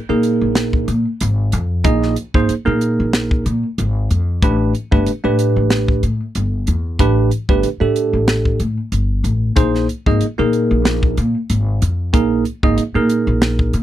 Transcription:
0.09 upright bass A#2, tine electric piano A#3 D#4 G#4 A#4
0.23 closed hi-hat
0.41 upright bass A#1
0.55 snare, closed hi-hat
0.73 kick
0.88 upright bass A#2, closed hi-hat
1.21 upright bass G#1, closed hi-hat
1.52 upright bass F2, closed hi-hat
1.84 upright bass A#1, tine electric piano A#3 D#4 G#4 D#5, kick, closed hi-hat
2.02 snare
2.16 closed hi-hat
2.34 upright bass G#1, tine electric piano A#3 D#4 G#4 C5, kick
2.49 muted upright bass stroke, closed hi-hat
2.65 upright bass A#2, tine electric piano A#3 D#4 G#4 A#4
2.81 closed hi-hat
3.00 upright bass A#1
3.13 snare, closed hi-hat
3.31 kick
3.46 upright bass A#2, closed hi-hat
3.78 upright bass G#1, closed hi-hat
4.10 upright bass F2, closed hi-hat
4.42 upright bass A1, tine electric piano A3 D4 G4 B4, kick, closed hi-hat
4.75 closed hi-hat
4.91 upright bass G1, tine electric piano A3 D4 G4 B4, kick
5.06 muted upright bass stroke, closed hi-hat
5.24 upright bass A2, tine electric piano A3 D4 G4 B4
5.39 closed hi-hat
5.56 upright bass A1
5.70 snare, closed hi-hat
5.88 kick
6.03 upright bass A2, closed hi-hat
6.35 upright bass G1, closed hi-hat
6.67 upright bass E2, closed hi-hat
6.99 upright bass A1, tine electric piano A3 D4 G4 B4, kick, closed hi-hat
7.31 closed hi-hat
7.49 upright bass G1, tine electric piano A3 D4 G4 B4, kick
7.63 muted upright bass stroke, closed hi-hat
7.80 upright bass A2, tine electric piano A3 D4 G4 A4
7.96 closed hi-hat
8.13 upright bass A1
8.28 snare, closed hi-hat
8.45 kick
8.60 upright bass A2, closed hi-hat
8.92 upright bass G1, closed hi-hat
9.24 upright bass A1, closed hi-hat
9.56 upright bass A#1, tine electric piano A#3 D#4 G#4 C5, kick, closed hi-hat
9.75 snare
9.89 closed hi-hat
10.06 upright bass G#1, tine electric piano A#3 D#4 G#4 D#5, kick
10.21 muted upright bass stroke, closed hi-hat
10.38 upright bass A#2, tine electric piano A#3 D#4 G#4 A#4
10.53 closed hi-hat
10.71 upright bass A#1
10.85 snare, closed hi-hat
11.03 kick
11.17 upright bass A#2, closed hi-hat
11.50 upright bass G#1, closed hi-hat
11.82 upright bass F2, closed hi-hat
12.13 upright bass A#1, tine electric piano A#3 D#4 G#4 A#4, kick, closed hi-hat
12.45 closed hi-hat
12.63 upright bass G#1, tine electric piano A#3 D#4 G#4 D#5, kick
12.78 muted upright bass stroke, closed hi-hat
12.95 upright bass A#2, tine electric piano A#3 D#4 G#4 A#4
13.10 closed hi-hat
13.27 upright bass A#1
13.42 snare, closed hi-hat
13.59 kick
13.73 upright bass A#2, closed hi-hat

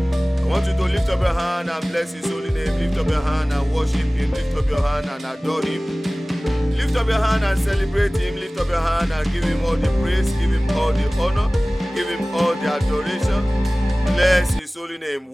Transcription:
Already playing: analog synth bass C2, tine electric piano F3 C4 A#4
0.12 felt piano D5, ride, tambourine, triangle
0.37 ride, tambourine
0.53 felt piano E5, snare, ride, tambourine
0.81 snare
0.96 analog synth bass A#1, felt piano E5, kick, ride, tambourine
1.22 kick, tambourine
1.40 ride, tambourine
1.65 snare, tambourine
1.82 snare, ride, tambourine
2.07 tambourine
2.23 felt piano G4, snare, ride, tambourine
2.49 kick, tambourine
2.66 analog synth bass G1, tine electric piano F3 C4 D5, ride, tambourine
2.91 snare, tambourine
3.06 analog synth bass A#1, tine electric piano E3 C4 D4, felt piano A4, kick, ride, tambourine
3.11 tine electric piano A4
3.51 ride, tambourine, triangle
3.75 tambourine
3.93 snare, ride, tambourine
4.20 snare
4.33 analog synth bass F1, felt piano C5, ride, tambourine
4.60 kick, tambourine
4.74 analog synth bass F1, felt piano D5, kick, ride, tambourine
5.02 snare, tambourine
5.19 ride, tambourine
5.43 tine electric piano E3 C4 D4, tambourine, triangle
5.47 tine electric piano A4
5.59 felt piano G4, ride, tambourine
5.63 snare
5.88 snare, tambourine
6.04 snare, ride, tambourine
6.29 snare, ride, tambourine
6.44 analog synth bass A#1, tine electric piano E3 C4 D4 A4, felt piano A4, snare, ride, tambourine
6.71 tambourine
6.88 ride, tambourine, triangle
7.13 ride, tambourine
7.31 snare, ride, tambourine
7.55 snare, tambourine
7.71 analog synth bass F1, felt piano G4, kick, ride, tambourine
7.98 kick, tambourine
8.14 felt piano A4, kick, ride, tambourine
8.41 tambourine
8.57 analog synth bass F1, ride, tambourine
8.83 tambourine
9.00 analog synth bass F1, snare, ride, tambourine
9.25 snare, ride, tambourine
9.41 tine electric piano E3 C4 D4 C5, snare, ride, tambourine
9.68 snare, tambourine
9.83 analog synth bass A1, tine electric piano G3 C4 G4, violin section G3 C4 A5, felt piano C5, kick, ride, tambourine, impact
10.10 tambourine
10.27 ride, tambourine, triangle
10.53 tambourine
10.69 felt piano D5, snare, ride, tambourine
10.95 snare, tambourine
11.12 analog synth bass G1, ride, tambourine
11.36 kick, tambourine
11.54 analog synth bass E1, felt piano A#4, kick, ride, tambourine
11.79 snare, tambourine
11.95 felt piano A4, ride, tambourine
12.19 tine electric piano G3 C4, tambourine, triangle
12.23 tine electric piano A4
12.38 snare, ride, tambourine
12.64 snare, tambourine
12.81 kick, ride, tambourine
13.06 snare, tambourine
13.21 analog synth bass A1, tine electric piano G3 C4 A4, felt piano C5, kick, ride, tambourine
13.48 tambourine
13.65 ride, tambourine, triangle
13.90 ride, tambourine
14.06 felt piano D5, snare, ride, tambourine
14.32 snare, tambourine
14.49 analog synth bass G1, kick, ride, tambourine

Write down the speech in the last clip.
I want you to lift up your hand and bless His holy name. Lift up your hand and worship Him. Lift up your hand and adore Him. Lift up your hand and celebrate Him. Lift up your hand and give Him all the praise. Give Him all the honor. Give Him all the adoration. Bless His holy name.